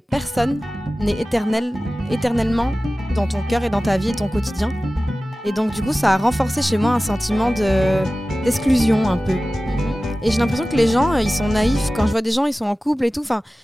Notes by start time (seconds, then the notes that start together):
0.12 G1 B3 B4, low conga, low agogo
0.36 F#1 A4, high conga, low conga
0.51 B3, muted clean electric guitar stroke
0.61 G1 F#4, low agogo
0.74 high conga
0.86 D4, low conga
0.99 G1 A3, low agogo
1.10 E2 B3 B4
1.25 G4
1.37 low agogo
1.49 B3 B4
1.74 G1, high conga, low agogo
1.85 G2 A3 B3, low conga
1.99 G2 F#4, high conga
2.10 B3 G4, low conga, low agogo
2.24 F#4
2.35 G1 F#4, high conga, low conga
2.48 B3
2.60 B1 G4, low agogo
2.73 A4, high conga
2.84 D4 G4, low conga
2.98 A3 E4, low agogo
3.09 D2 B3 F#4
3.34 G4, low agogo
3.47 B3 G4
3.73 C#2 F#4, high conga, low agogo
3.84 A3 G4, low conga
3.97 A4, high conga
4.08 D2 C4 B4, low conga, low agogo
4.33 C2 A4, high conga, low conga
4.46 C4 G4
4.57 D2 F#4, low agogo
4.71 high conga
4.83 D4 A4, low conga
4.95 D2 A3, low agogo
5.07 C3 B3 B4
5.21 A4
5.33 low agogo
5.46 B3 C5
5.58 A4
5.70 D2, high conga, low agogo
5.81 D3 A3 F#4, low conga
5.95 D3 G4, high conga
6.06 C4 A4, low conga, low agogo
6.20 F#4
6.31 D2 F#4, high conga, low conga
6.45 C4
6.56 F#2 G4, low agogo
6.69 A4, high conga
6.80 D4 G4, low conga
6.95 A3 E4, low agogo
7.06 A1 B3 F#4
7.30 B3 F#4 G4 D5, low agogo
7.37 A3 C5
7.44 B3 F#4 G4 D5, high conga
7.55 high conga
7.68 C2 F#4, high conga, low agogo
7.79 G3 A3 D4 G4 B4, low conga
7.93 A4, low conga
8.04 G1 B3 B4, low agogo, shekere
8.29 D2 F#3 C4 A4, low conga, shekere
8.42 B4, muted nylon-string guitar stroke, high conga, shekere
8.54 D5, low agogo, shekere
8.67 D2, shekere
8.78 D2 D3 B3 D4 G4 B4, low conga, shekere
8.92 A3 A4, low agogo
9.03 G1 B3 B4, shekere
9.27 F#3 C4 G4 A4, high conga, low conga, low agogo, shekere
9.42 B3 B4
9.53 G4, shekere
9.66 F#1, high conga, low agogo
9.77 G3 A3 D4 A4 B4, low conga, shekere
9.91 B4
10.03 G1 G3 B3 D4 B4, muted clean electric guitar stroke, low agogo, shekere
10.26 D2 B3 G4 D5, low conga, shekere
10.30 F#4
10.39 B3 G4, high conga, shekere
10.51 B4, low agogo, shekere
10.65 D2, shekere
10.75 D2 D4 A4, low conga, shekere
10.89 A3 G4, low agogo
11.00 G1 B3 A4, shekere
11.24 B3 F#4 D5, muted clean electric guitar stroke, high conga, low conga, low agogo, shekere
11.37 B3 B4
11.50 A4, shekere
11.62 F#1, high conga, low agogo
11.74 F#3 A3 D4 G4 B4, low conga, shekere
11.88 F#4
11.99 D2 C4 B4, low agogo, shekere